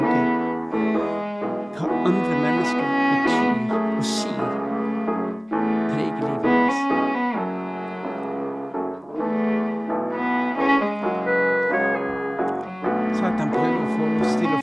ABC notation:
X:1
M:4/4
L:1/16
Q:1/4=131
K:Emix
V:1 name="Clarinet"
z16 | z16 | z16 | z16 |
z16 | z16 | z2 B4 c2 G4- G z3 | z16 |]
V:2 name="Cello"
B,4 z2 A,2 G,6 z2 | B,8 C4 B,2 A,2- | A,4 G,4 A,6 z2 | A,6 z2 B,2 C4 B,2 |
F,12 z4 | A,6 z2 B,4 C2 G,2- | G,4 z8 z2 F,2 | A,6 B,2 A,6 C2 |]
V:3 name="Grand piano" clef=bass
[E,,E,A,CA]6 [E,,E,A,CA]2 [E,,E,G,B,G]2 z2 [B,,,B,,E,G,B,G]2 z/2 C,,/2 D,,/2 ^D,,/2 | [E,,E,G,B,F]6 [B,,,B,,E,G,B,F]6 [E,,E,G,B,F]2 z2 | [F,,F,A,CG]6 [C,,C,F,A,CG]6 [F,,F,A,CG]2 z2 | [E,,E,A,CA]6 [E,,E,A,CA]2 [E,,E,G,B,G]2 z2 [B,,,B,,E,G,B,G]2 z2 |
[F,,F,A,CA]6 [C,,C,F,A,CA]6 [F,,F,A,CA]2 z/2 C,,/2 D,,/2 ^D,,/2 | [E,,E,A,B,A]6 [B,,,B,,E,A,B,A]6 [E,,E,A,B,A]2 z2 | [F,,C,F,G,F]6 [C,,C,F,G,F]6 [F,,C,F,G,F]2 z2 | [B,,,B,,D,F,B,F]6 [F,,,F,,D,F,B,F]6 [B,,,B,,D,F,B,F]2 z2 |]
V:4 name="Double bass" clef=bass
E,,6 E,,2 E,,2 z2 B,,,2 D,,2 | E,,6 B,,,6 E,,2 z2 | F,,,6 C,,6 F,,,2 z2 | E,,6 E,,2 E,,2 z2 B,,,2 z2 |
F,,,6 C,,6 F,,,2 D,,2 | E,,6 B,,,6 E,,2 z2 | F,,,6 C,,6 F,,,2 z2 | B,,,6 F,,,6 B,,,2 z2 |]